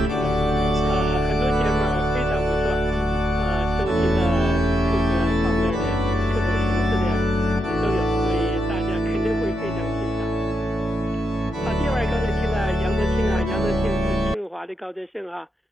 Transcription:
0.09 D1 D2 A3 D4 F#4 D5
0.57 D5
1.51 B4
1.98 A4
2.91 F#4
3.85 E1 E2 A3 C#4 E4 A4
4.32 G4
5.26 A4
5.72 F#1 F#2 F#3 A3 D4 B4
6.20 A4
7.15 F#4
7.63 A1 A2 E3 A3 D4 F#4
8.60 E4
9.57 A1 A2 E3 A3 C#4
11.53 D1 D2 F#3 A3 D4 B4
12.01 A4
12.98 B4
13.46 C#1 C#2 G3 A3 E4 C#5

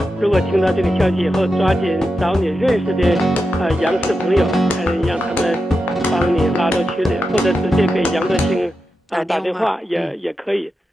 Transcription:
Already playing: A2 E3 A4
0.00 E3 A3 C#4 E4, cajon bass, cajon slap
0.16 A3 C#4 E4
0.33 F#2 C#3 F#3 A#3 C#4 F#4 A#4, cajon bass
0.50 F#3 A#3 C#4 F#4
0.58 F#4
0.67 F#3 A#3 C#4 F#4, cajon slap
0.83 F#3 A#3 C#4 E4 F#4, cajon bass, cajon slap
1.00 muted nylon-string guitar stroke, cajon bass
1.18 C#3 D4, cajon slap
1.34 C#4, cajon slap
1.51 F#3 A#3 C#4 F#4
1.68 F#2 C#3 F#3 A#3 C#4 F#4, cajon bass
1.84 F#3 A#3 C#4 F#4
2.01 F#3 A#3 C#4 F#4, cajon slap
2.18 F#3 A#3 C#4 F#4, cajon bass
2.35 muted nylon-string guitar stroke, cajon bass, cajon slap
2.52 C#3
2.68 C#4, cajon slap
2.85 F#3 A#3 C#4 F#4 A#4
3.02 F#2 C#3 F#3 A#3 C#4 F#4, cajon bass, cajon slap
3.11 C#3 F#3 A#3 C#4 F#4
3.15 C#3 F#3 A#3
3.19 F#2 C#3 F#3 A#3 C#4 F#4, cajon slap
3.36 F#3 A#3 C#4 F#4, cajon slap, clap
3.53 cajon bass, cajon slap, clap
3.70 C#3 F#3 A#3 C#4 F#4, muted nylon-string guitar stroke, cajon bass
3.77 C#3 F#3 A#3 C#4 F#4
3.81 C#3 F#3 A#3 C#4 F#4
3.86 F#2 C#3 F#3 A#3 C#4 F#4
4.03 F#3 A#3 C#4 F#4, cajon slap, clap
4.19 F#3 A#3 C#4 F#4, clap
4.36 F#2 C#3 F#3 A#3 C#4 F#4, cajon bass, cajon slap
4.44 C#3 F#3 A#3 C#4 F#4
4.48 C#3 F#3 A#3 C#4
4.52 F#2 C#3 F#3 A#3 C#4 F#4, cajon slap
4.70 F#3 A#3 C#4 F#4, cajon slap, clap
4.86 cajon bass, cajon slap, clap
5.03 C#3, muted nylon-string guitar stroke, cajon bass
5.07 F#3 A#3 C#4 F#4
5.11 C#3 F#3 A#3 C#4 F#4
5.16 C#3 F#3 A#3 C#4 F#4
5.21 F#2 C#3 F#3 A#3 C#4 F#4
5.37 F#3 A#3 C#4 F#4, cajon slap, clap
5.53 F#3 A#3 C#4 F#4
5.70 F#2 C#3 F#3 A#3 C#4 F#4, muted nylon-string guitar stroke, cajon bass, cajon slap
5.88 C#3 F#3 A#3 C#4 F#4, cajon slap
5.95 C#3 F#3 A#3 C#4 F#4
5.99 C#3 F#3 A#3 C#4 F#4
6.04 F#2 C#3 A#3 C#4 F#4, cajon slap, clap
6.21 F#3 A#3 C#4 F#4, cajon bass
6.37 F#2 C#3 F#3 A#3 C#4 F#4, muted nylon-string guitar stroke, cajon bass
6.54 F#3 A#3 C#4 F#4
6.71 F#3 A#3 C#4 F#4, cajon slap, clap
6.89 muted nylon-string guitar stroke, clap
7.05 F#2 C#3 F#3 A#3 C#4 F#4, muted nylon-string guitar stroke, cajon bass, cajon slap
7.29 C#3 F#3 A#3 C#4 F#4
7.33 C#3 F#3 A#3 C#4 F#4
7.38 F#2 C#3 F#3 A#3 C#4 F#4, cajon slap, clap
7.55 F#3 A#3 C#4 F#4, cajon bass
7.71 F#2 C#3 F#3 A#3 C#4 F#4, muted nylon-string guitar stroke, cajon bass
7.88 F#3 A#3 C#4 F#4
8.04 F#3 A#3 C#4 F#4, cajon slap, clap
8.21 muted nylon-string guitar stroke, clap
8.25 C#3 F#3 A#3 C#4 F#4
8.29 C#3 F#3 A#3 C#4 F#4
8.34 C#3 F#3 A#3 C#4 F#4
8.38 F#2 C#3 F#3 A#3 C#4 F#4, cajon bass, clap

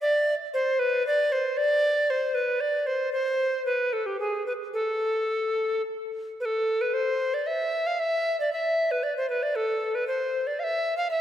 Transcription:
0.01 D5
0.54 C5
0.79 B4
1.07 D5
1.32 C5
1.57 D5
2.10 C5
2.35 B4
2.61 D5
2.87 C5
3.13 C5
3.66 B4
3.93 A4
4.06 G4
4.20 G#4
4.46 B4
4.74 A4
6.40 B4
6.45 A4
6.81 B4
6.94 C5
7.34 D5
7.47 E5
7.87 F5
7.99 E5
8.40 D5
8.53 E5
8.91 B4
9.03 D5
9.17 C5
9.30 B4
9.43 D5
9.56 A4
9.95 B4
10.07 C5
10.47 D5
10.59 F5
10.64 E5
10.97 F5
11.11 E5

